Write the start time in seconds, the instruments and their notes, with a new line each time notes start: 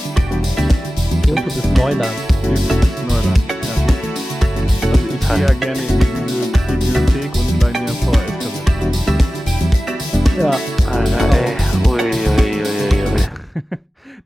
Already playing: violin section G3 D4 E4
0.04 synth arpeggio sound D3, closed hi-hat, tambourine, high bongo
0.16 fingered electric bass E1, synth arpeggio sound D3, clean electric guitar F#4 G4 D5 G5, kick, closed hi-hat, tambourine
0.31 synth arpeggio sound E3, reed electric piano G3 B3 D4 F#4, closed hi-hat, tambourine, high conga
0.43 synth arpeggio sound F#3, open hi-hat, tambourine, high bongo
0.57 fingered electric bass D2, reed electric piano G3 B3 D4 G4, synth arpeggio sound G3, clean electric guitar F#4 G4 D5 E5, closed hi-hat, tambourine, low conga
0.70 synth arpeggio sound E3, kick, snare, closed hi-hat, tambourine, high conga
0.84 synth arpeggio sound D3, closed hi-hat, tambourine
0.96 fingered electric bass E1, synth arpeggio sound E3, open hi-hat, tambourine, high bongo
1.11 fingered electric bass E2, synth arpeggio sound F#3, closed hi-hat, tambourine, high conga
1.23 synth arpeggio sound G3, muted clean electric guitar stroke, kick, closed hi-hat, tambourine
1.37 synth arpeggio sound B3, clean electric guitar F#4 G4 D5 G5, closed hi-hat, tambourine, high bongo
1.50 synth arpeggio sound D3, open hi-hat, tambourine, high conga
1.63 fingered electric bass E1, synth arpeggio sound E3, reed electric piano G3 B3 D4, muted clean electric guitar stroke, closed hi-hat, tambourine
1.75 synth arpeggio sound F#3, clean electric guitar F#4 G4 D5 E5, kick, snare, closed hi-hat, tambourine
1.91 synth arpeggio sound G3, closed hi-hat, tambourine, high bongo, high conga
2.02 violin section A3 F#4, synth arpeggio sound C#4, clean electric guitar F#4 A4 C#5 E5, open hi-hat, tambourine
2.17 synth arpeggio sound C#3, closed hi-hat, tambourine
2.29 fingered electric bass F#1, synth arpeggio sound C#3, kick, closed hi-hat, tambourine, high bongo
2.43 synth arpeggio sound E3, reed electric piano A3 C#4 E4 F#4, closed hi-hat, tambourine, high conga
2.55 synth arpeggio sound F#3, open hi-hat, tambourine
2.70 fingered electric bass E1, reed electric piano A3 C#4 E4 F#4, synth arpeggio sound A3, clean electric guitar F#4 A4 C#5 E5, closed hi-hat, tambourine, low conga
2.82 synth arpeggio sound E3, kick, snare, closed hi-hat, tambourine, high bongo, high conga
2.97 synth arpeggio sound C#3, closed hi-hat, tambourine
3.09 fingered electric bass F#1, synth arpeggio sound E3, open hi-hat, tambourine, low conga
3.23 fingered electric bass F#2, synth arpeggio sound F#3, closed hi-hat, tambourine, high bongo, high conga
3.35 synth arpeggio sound A3, muted clean electric guitar stroke, kick, closed hi-hat, tambourine
3.49 synth arpeggio sound C#4, clean electric guitar F#4 A4 C#5 F#5, closed hi-hat, tambourine
3.62 synth arpeggio sound C#3, open hi-hat, tambourine, high conga, low conga
3.76 fingered electric bass C#2, synth arpeggio sound E3, muted clean electric guitar stroke, closed hi-hat, tambourine, high bongo
3.88 synth arpeggio sound F#3, clean electric guitar F#4 A4 C#5 E5, kick, snare, closed hi-hat, tambourine
4.03 synth arpeggio sound A3, closed hi-hat, tambourine, high conga
4.16 synth arpeggio sound C#4, open hi-hat, tambourine, high bongo
4.29 synth arpeggio sound C#3, closed hi-hat, tambourine
4.41 fingered electric bass F#1, synth arpeggio sound C#3, clean electric guitar F#4 A4 C#5 E5, kick, closed hi-hat, tambourine
4.55 synth arpeggio sound E3, reed electric piano A3 C#4 E4 F#4, closed hi-hat, tambourine, high conga
4.68 synth arpeggio sound F#3, kick, open hi-hat, tambourine, high bongo
4.82 fingered electric bass E1, reed electric piano A3 C#4 E4 A4, synth arpeggio sound A3, clean electric guitar F#4 A4 C#5 F#5, closed hi-hat, tambourine, low conga
4.94 synth arpeggio sound E3, kick, snare, closed hi-hat, tambourine, high conga
4.96 tambourine
5.09 synth arpeggio sound C#3, closed hi-hat, tambourine, high bongo
5.21 fingered electric bass F#1, synth arpeggio sound E3, open hi-hat, tambourine, low conga
5.35 fingered electric bass F#2, synth arpeggio sound F#3, closed hi-hat, tambourine, high conga
5.48 synth arpeggio sound A3, muted clean electric guitar stroke, kick, closed hi-hat, tambourine
5.62 synth arpeggio sound C#4, clean electric guitar F#4 A4 C#5 E5, closed hi-hat, tambourine, high bongo
5.74 synth arpeggio sound E4, open hi-hat, tambourine, high conga
5.88 fingered electric bass F#1, synth arpeggio sound C#3, reed electric piano A3 C#4 E4 F#4, muted clean electric guitar stroke, closed hi-hat, tambourine
5.90 tambourine
6.00 synth arpeggio sound F#3, clean electric guitar F#4 A4 C#5 E5, kick, snare, closed hi-hat, tambourine, high bongo
6.15 synth arpeggio sound C#3, closed hi-hat, tambourine, high conga
6.28 synth arpeggio sound C#3, open hi-hat, tambourine
6.42 synth arpeggio sound C#4, closed hi-hat, tambourine
6.54 fingered electric bass E1, synth arpeggio sound D3, violin section G3 D4 E4, clean electric guitar F#4 G4 D5, kick, closed hi-hat, tambourine
6.55 clean electric guitar E5, tambourine
6.68 synth arpeggio sound E3, reed electric piano G3 B3 D4 F#4, closed hi-hat, tambourine, high bongo, high conga
6.80 synth arpeggio sound F#3, open hi-hat, tambourine
6.94 fingered electric bass D2, reed electric piano G3 B3 D4 F#4, synth arpeggio sound G3, clean electric guitar F#4 G4 D5 E5, closed hi-hat, tambourine, low conga
7.07 synth arpeggio sound E3, kick, snare, closed hi-hat, tambourine, high bongo, high conga
7.22 synth arpeggio sound D3, closed hi-hat, tambourine
7.34 fingered electric bass E1, synth arpeggio sound E3, open hi-hat, tambourine, low conga
7.48 fingered electric bass E2, synth arpeggio sound F#3, closed hi-hat, tambourine, high conga
7.60 synth arpeggio sound G3, muted clean electric guitar stroke, kick, closed hi-hat, tambourine, high bongo
7.75 synth arpeggio sound B3, clean electric guitar F#4 G4 D5 G5, closed hi-hat, tambourine
7.87 synth arpeggio sound D3, open hi-hat, tambourine, high conga, low conga
8.01 fingered electric bass B1, synth arpeggio sound E3, muted clean electric guitar stroke, closed hi-hat, tambourine, high bongo
8.13 synth arpeggio sound F#3, clean electric guitar F#4 G4 D5 F#5, kick, snare, closed hi-hat, tambourine
8.27 synth arpeggio sound G3, closed hi-hat, tambourine, high conga
8.40 synth arpeggio sound B3, open hi-hat, tambourine
8.54 synth arpeggio sound D3, closed hi-hat, tambourine, high bongo
8.67 fingered electric bass E1, synth arpeggio sound D3, clean electric guitar F#4 G4 D5 E5, kick, closed hi-hat, tambourine
8.81 synth arpeggio sound E3, reed electric piano G3 B3 D4 F#4, closed hi-hat, tambourine, high conga
8.93 synth arpeggio sound F#3, open hi-hat, tambourine, high bongo
9.07 fingered electric bass D2, reed electric piano G3 B3 D4 G4, synth arpeggio sound G3, clean electric guitar F#4 G4 D5 E5, closed hi-hat, tambourine, low conga
9.20 synth arpeggio sound E3, kick, snare, closed hi-hat, tambourine, high conga
9.34 synth arpeggio sound D3, closed hi-hat, tambourine
9.46 fingered electric bass E1, synth arpeggio sound E3, clean electric guitar G5, open hi-hat, tambourine, high bongo
9.60 fingered electric bass E2, synth arpeggio sound F#3, closed hi-hat, tambourine, high conga
9.72 synth arpeggio sound G3, clean electric guitar E5, muted clean electric guitar stroke, kick, closed hi-hat, tambourine
9.87 synth arpeggio sound B3, clean electric guitar F#4 G4 D5 E5, closed hi-hat, tambourine, high bongo
10.00 synth arpeggio sound D3, open hi-hat, tambourine, high conga
10.13 fingered electric bass E1, synth arpeggio sound E3, reed electric piano G3 B3 D4, muted clean electric guitar stroke, closed hi-hat, tambourine
10.26 synth arpeggio sound F#3, clean electric guitar F#4 G4 C#5 D5 E5, kick, snare, closed hi-hat, tambourine
10.39 synth arpeggio sound G3, closed hi-hat, tambourine, high bongo, high conga
10.52 violin section A3 F#4, synth arpeggio sound C#4, clean electric guitar F#4 A4 C#5 E5, open hi-hat, tambourine
10.66 synth arpeggio sound C#3, closed hi-hat, tambourine
10.78 fingered electric bass F#1, synth arpeggio sound C#3, kick, closed hi-hat, tambourine, high bongo
10.93 synth arpeggio sound E3, reed electric piano A3 C#4 E4 F#4, closed hi-hat, tambourine, high conga
11.06 synth arpeggio sound F#3, open hi-hat, tambourine
11.19 fingered electric bass E1, reed electric piano A3 C#4 E4 F#4, synth arpeggio sound A3, clean electric guitar F#4 A4 C#5 F#5, closed hi-hat, tambourine, low conga
11.32 synth arpeggio sound E3, kick, snare, closed hi-hat, tambourine, high bongo, high conga
11.46 synth arpeggio sound C#3, closed hi-hat, tambourine
11.59 fingered electric bass F#1, synth arpeggio sound E3, open hi-hat, tambourine, low conga
11.73 fingered electric bass F#2, synth arpeggio sound F#3, closed hi-hat, tambourine, high bongo, high conga
11.84 synth arpeggio sound A3, muted clean electric guitar stroke, kick, closed hi-hat, tambourine
11.99 synth arpeggio sound C#4, clean electric guitar F#4 A4 C#5 F#5, closed hi-hat, tambourine
12.12 synth arpeggio sound C#3, open hi-hat, tambourine, high conga, low conga
12.25 fingered electric bass C#2, synth arpeggio sound E3, muted clean electric guitar stroke, closed hi-hat, tambourine, high bongo
12.38 synth arpeggio sound F#3, clean electric guitar F#4 A4 C#5 F#5, kick, snare, closed hi-hat, tambourine
12.52 synth arpeggio sound A3, closed hi-hat, tambourine, high conga
12.65 synth arpeggio sound C#4, open hi-hat, tambourine, high bongo
12.79 synth arpeggio sound C#3, closed hi-hat, tambourine
12.91 fingered electric bass F#1, synth arpeggio sound C#3, clean electric guitar F#4 A4 C#5 F#5, kick, closed hi-hat, tambourine
13.05 synth arpeggio sound E3, reed electric piano A3 C#4 E4 F#4, closed hi-hat, tambourine, high conga
13.18 synth arpeggio sound F#3, kick, open hi-hat, tambourine, high bongo